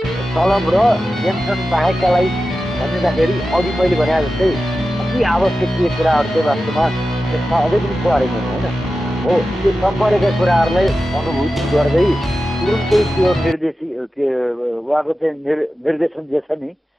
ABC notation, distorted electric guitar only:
X:1
M:4/4
L:1/8
Q:"Swing" 1/4=89
K:Bmix
V:1 name="Distorted electric guitar" clef=bass
[B,,F,] [B,,F,] [B,,G,] [B,,G,] [B,,F,] [B,,F,] [B,,G,] [B,,G,] | [B,,F,] [B,,F,] [B,,G,] [B,,G,] [B,,F,] [B,,F,] [B,,G,] [B,,G,] | [B,,F,] [B,,F,] [B,,G,] [B,,G,] [B,,F,] [B,,F,] [B,,G,] [B,,G,] | [B,,F,] [B,,F,] [B,,G,] [B,,G,] [B,,F,] [B,,F,] [B,,G,] [B,,G,] |
[E,,B,,] [E,,B,,] [E,,C,] [E,,C,] [E,,B,,] [E,,B,,] [E,,C,] [E,,C,] |]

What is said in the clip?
तलब र पेन्सन बाहेककालाई भनिदिँदाखेरि अघि मैले भने जस्तै अति आवश्यकीय कुराहरू चाहिँ वास्तवमा त्यसमा अझै पनि परेनन् होइन? हो त्यो नपरेका कुराहरूलाई अनुभूति गर्दै तुरुन्तै त्यो निर्देशी उहाँको चाहिँ निर् निर्देशन जे छ नि